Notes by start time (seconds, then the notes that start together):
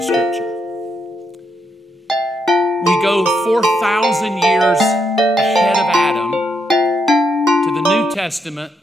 Already playing: G5
0.09 F4 A4 C5
0.14 F5
2.10 E5 G5
2.48 F4 F5 A5
2.86 A4 A5 C6
3.26 C5 A#5 D6
3.63 A4 A5 C6
4.03 C5 G5 A#5
4.42 A4 F5 A5
4.61 D5 F5
4.80 A3 E5 G5
5.18 A4 D5 F5
5.37 E5 G5
5.56 C5 F5 A5
5.75 G5 A#5
5.94 F4 A5 C6
6.33 C5
6.70 F4 E5 G5
7.08 D4 F5 A5
7.47 F4 A5 C6
7.85 D5 A#5 D6